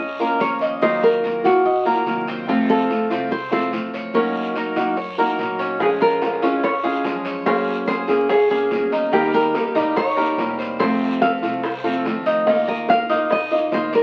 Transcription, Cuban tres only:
Already playing: C#4
0.20 A#4
0.61 D#5
0.82 D#4
1.24 A#4
1.66 D#5
1.86 A#4
2.28 C4
2.48 A4
2.70 F4
3.11 C4
3.53 A4
3.94 C#5
4.15 C#4
4.56 A#4
4.97 C#5
5.18 A#4
5.59 C#4
5.80 G#4
6.01 F4
6.42 C#4
6.84 G#4
7.25 C#5
7.46 C#4
7.88 G#4
8.30 C#5
8.51 G#4
8.92 D#4
9.13 A#4
9.33 G4
9.75 D#4
10.16 A#4
10.59 C5
10.79 C4
11.22 A4
11.63 C5
11.84 A4
12.26 D#4
12.47 D#5
12.67 A#4
13.10 D#4
13.51 D#5
13.93 D5

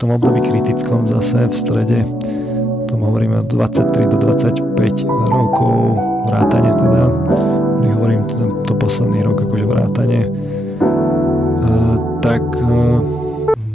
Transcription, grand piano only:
0.22 D3 F#3 A3 B3
0.26 F#4
3.75 C#3 E3 G3 B3
3.79 E4
5.09 B5
5.31 A5
5.53 G5
5.97 F#5
6.40 D3 F#3 G#3 C#4 D#4 G#5
6.49 E4
6.63 E5
6.85 C#5
7.27 D3 G3 A3 B3
7.32 D4
7.38 E4
10.80 D3 F#3 A3 B3
10.85 E4

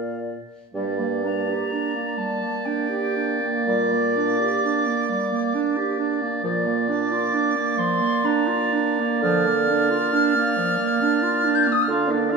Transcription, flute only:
Already playing: D5
1.24 A#5
2.18 A5
2.65 G5
3.68 D6
6.89 D6
7.78 C6
8.25 A#5
9.22 F6
11.55 G6
11.64 F6
11.72 D#6
11.82 F6

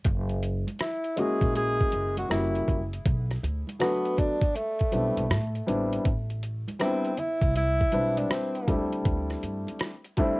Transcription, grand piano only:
1.16 G#3 A#3 C#4 E4 F#4
2.29 G3 A#3 C#4 E4 F#4
3.79 F#3 A3 B3 D4 F#4
4.92 G3 B3 C4 D4 E4
5.67 G3 B3 C4 D4 E4
6.79 G3 B3 C4 D4 E4
7.92 G3 C4 D4 E4 B4
8.67 G3 A3 C4 D4 E4
10.17 G3 A3 C4 D4 E4

